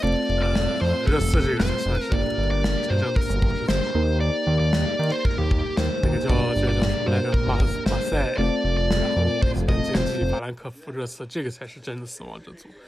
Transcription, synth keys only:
X:1
M:4/4
L:1/8
Q:1/4=115
K:Gm
V:1 name="Synth keys"
[A,CFA]8 | [B,DGB]6- [B,DGB] [B,EGB]- | [B,EGB]6- [B,EGB] [B,EGB] | [B,DGB]8 |
[A,CFA]4- [A,CFA] [A,CFA]3 |]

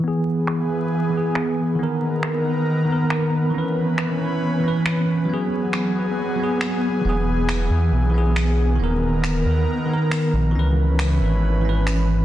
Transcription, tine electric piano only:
X:1
M:4/4
L:1/8
Q:"Swing 16ths" 1/4=137
K:Elyd
V:1 name="Tine electric piano"
[E,B,G]4- [E,B,G] [E,B,G]3 | [D,B,A]4- [D,B,A] [D,B,A]3 | [E,CB]4- [E,CB] [E,CB]3 | [F,B,G]4- [F,B,G] [F,B,G]3 |
[E,B,G]4- [E,B,G] [E,B,G]3 | [D,B,A]4- [D,B,A] [D,B,A]3 | [E,CB]4- [E,CB] [E,CB]3 |]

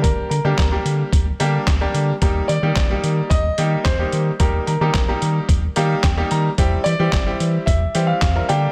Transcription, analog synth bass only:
X:1
M:4/4
L:1/16
Q:1/4=110
K:Eblyd
V:1 name="Analog synth bass" clef=bass
D,2 D, D, D,,2 D,2 D,,2 D,2 D,,2 D,2 | E,,2 E, E, B,,,2 E,2 E,,2 E,2 E,,2 E,2 | E,,2 E, E, B,,,2 E,2 E,,2 E,2 E,,2 E,2 | =E,,2 =E, E, G,,,2 E,2 E,,2 E,2 E,,2 D,2 |]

